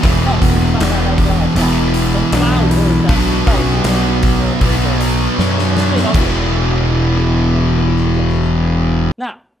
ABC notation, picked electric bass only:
X:1
M:4/4
L:1/8
Q:1/4=79
K:Bdor
V:1 name="Picked electric bass" clef=bass
E,,, E,,, E,,,2 E,,,2 B,,,2 | B,,, B,,, B,,,2 B,,,2 F,,2 | E,,,8 |]